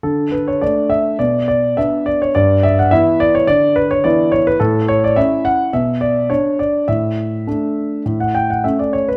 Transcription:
<<
  \new Staff \with { instrumentName = "Grand piano" } { \time 4/4 \key d \major \tempo 4 = 104 a'8 b'16 cis''16 d''8 e''8 d''8 d''8 e''8 d''16 cis''16 | d''8 e''16 fis''16 e''8 d''16 cis''16 d''8 b'16 cis''16 d''8 cis''16 b'16 | a'8 cis''16 d''16 e''8 fis''8 e''8 d''8 cis''8 d''8 | e''2~ e''16 fis''16 g''16 fis''16 e''16 d''16 cis''16 b'16 | }
  \new Staff \with { instrumentName = "Grand piano" } { \time 4/4 \key d \major d4 <a d'>4 b,4 <b d'>4 | g,4 <e b e'>4 d4 <e b e'>4 | a,4 <cis' e'>4 b,4 d'4 | a,4 <a d'>4 a,4 <a cis'>4 | }
>>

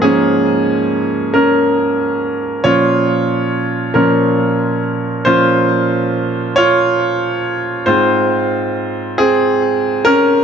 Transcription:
<<
  \new Staff \with { instrumentName = "Grand piano" } { \time 6/8 \key bes \dorian \tempo 4. = 46 <des' aes'>4 r8 <des' bes'>4 r8 | <f' des''>4. bes'4 r8 | <f' c''>4 r8 <f' des''>4 r8 | <f' c''>4 r8 <c' aes'>4 <des' bes'>8 | }
  \new Staff \with { instrumentName = "Grand piano" } { \clef bass \time 6/8 \key bes \dorian <aes, f bes>2. | <bes, f des'>8 r4 <bes, f des'>8 r4 | <bes, f des'>2. | <aes, aes c'>8 r2 r8 | }
>>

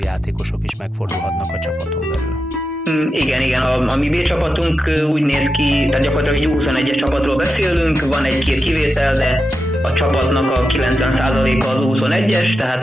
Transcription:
<<
  \new Staff \with { instrumentName = "Electric slide guitar" } { \time 12/8 \key d \major \tempo 4. = 57 r4. g''8 e''16 c''16 a'16 g'16 e'8 e'4 r4. | r4. a''8 e''16 c''16 a'16 a'16 e'8 d'4 r4. | r4 e''16 c''16 a'16 c''16 a'16 g'16 a'16 g'16 e'16 g'16 e'16 c'16 a2 | }
  \new Staff \with { instrumentName = "Fingered electric bass" } { \clef bass \time 12/8 \key d \major a,,4 a,8 e,4. a,,8 r4 a,,4. | d,4 d8 a,,4. d,8 r4 d,4. | a,,4. e,4 e,16 r16 a,,4. a,4. | }
  \new DrumStaff \with { instrumentName = "Drums" } \drummode { \time 12/8 <hh bd>8 hh8 hh8 <hh ss>8 hh8 hh8 <hh bd>8 hh8 hh8 <hh ss>8 hh8 hh8 | <hh bd>8 hh8 hh8 <hh ss>8 hh8 hh8 <hh bd>8 hh8 <hh bd>8 sn16 sn16 bd16 sn16 sn16 sn16 | <cymc bd>8 hh8 hh8 <hh sn>8 hh8 hh8 <hh bd>8 hh8 hh8 <hh sn>8 hh8 <hh sn>8 | }
>>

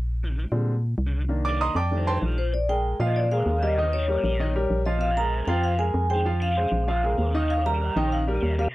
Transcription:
<<
  \new Staff \with { instrumentName = "Vibraphone" } { \time 4/4 \key bes \mixolydian \tempo 4 = 193 r1 | r2. r8 c''8 | d''8 g''4 ees''8 d''8 f''4 ees''8~ | ees''8 des''2. ees''8 |
f''8 bes''4 g''8 f''8 aes''4 g''8~ | g''8 f''2. ees''8 | f''8 bes''4 g''8 f''8 r4 f''8 | }
  \new Staff \with { instrumentName = "Grand piano" } { \time 4/4 \key bes \mixolydian r1 | r8 <d'' d'''>8 <ees'' bes'' c''' ees'''>8 <d'' g'' a'' d'''>4 <c'' g'' a'' c'''>8 r4 | r8 <aes aes' bes'>4 <f f' f''>4 <aes aes' bes'>4 <g g' bes'>8 | <ees ees' ees''>4 <g g' bes'>4 <ees ees' ees''>8 <g g' bes'>4 <f f' f''>8~ |
<f f' f''>8 <aes aes' bes'>4 <f f' f''>4 <aes aes' bes'>4 <aes aes' c''>8 | <f f' f''>4 <aes aes' c''>4 <f f' f''>8 <aes aes' bes'>4 <ees ees' ees''>8~ | <ees ees' ees''>8 <g g' bes'>4 <ees ees' ees''>4 <g g' bes'>4 <g g' bes'>8 | }
  \new Staff \with { instrumentName = "Grand piano" } { \clef bass \time 4/4 \key bes \mixolydian r4. <d g aes c'>8 r2 | <ees bes d'>4. r8 <ees g a d'>4. r8 | r1 | r1 |
r1 | r1 | r1 | }
  \new Staff \with { instrumentName = "FM bass" } { \clef bass \time 4/4 \key bes \mixolydian bes,,4. bes,4. c,4~ | c,4. f,4. bes,,4~ | bes,,4. bes,4. ees,4~ | ees,4. bes,,4. bes,,4~ |
bes,,4. f,4. f,4~ | f,4. bes,,4. ees,4~ | ees,4. bes,,4. ees,4 | }
>>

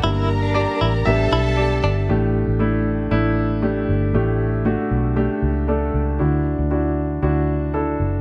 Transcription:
<<
  \new Staff \with { instrumentName = "Violin section" } { \time 4/4 \key a \mixolydian \tempo 4 = 117 <bes' bes''>2 <a' a''>2 | r1 | r1 | r1 | }
  \new Staff \with { instrumentName = "Clean electric guitar" } { \time 4/4 \key a \mixolydian e'8 r16 d'16 d'8 e'16 r8. e'16 r8. d'16 r16 | r1 | r1 | r1 | }
  \new Staff \with { instrumentName = "Upright piano" } { \time 4/4 \key a \mixolydian r4 <g' d''>4 <g' e''>4 <g' d''>8. r16 | <a d' g'>4 <a d' e'>4 <a d' e'>4 <a d' g'>4 | <a d' g'>4 <a d' fis'>4 <a d' g'>4 <a d' a' d''>4 | <d' e' fis'>4 <d' e' fis'>4 <d' e' fis'>4 <d' e' a'>4 | }
  \new Staff \with { instrumentName = "Upright piano" } { \clef bass \time 4/4 \key a \mixolydian <g bes d'>8 r4. <g b d'>8 r4. | a,4. r2 r8 | a,4. r2 r8 | d4. r2 r8 | }
  \new Staff \with { instrumentName = "Fingered electric bass" } { \clef bass \time 4/4 \key a \mixolydian g,,4~ g,,16 r16 a,,8 a,,8 b,,4 g,,8 | a,,8. a,,4~ a,,16 a,,4. g,,8 | a,,4~ a,,16 r16 b,,8. r16 cis,4 cis,8 | d,8. d,4~ d,16 d,4. fis,,8 | }
>>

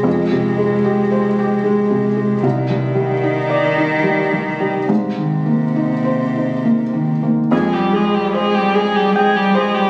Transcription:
<<
  \new Staff \with { instrumentName = "Viola" } { \time 3/4 \key f \minor \tempo 4 = 74 r2. | r2. | r2. | aes'16 g'16 aes'16 g'16 aes'16 g'16 aes'16 g'16 aes'16 g'16 aes'16 g'16 | }
  \new Staff \with { instrumentName = "Felt piano" } { \clef bass \time 3/4 \key f \minor \tuplet 3/2 { <f, aes>8 c8 aes8 g'8 c''8 g'8 aes8 c8 aes8 } | \tuplet 3/2 { c,8 g,8 g8 ees'8 d''8 ees'8 g8 g,8 g8 } | \tuplet 3/2 { aes,8 ees8 bes8 ees'8 c''8 ees'8 bes8 ees8 bes8 } | f,8 aes8 c''8 aes'8 g''8 c''8 | }
  \new Staff \with { instrumentName = "Cello" } { \clef bass \time 3/4 \key f \minor aes2. | ees2. | c2~ c8. r16 | aes16 g16 aes16 g16 aes16 g16 aes16 g16 aes16 g16 aes16 g16 | }
>>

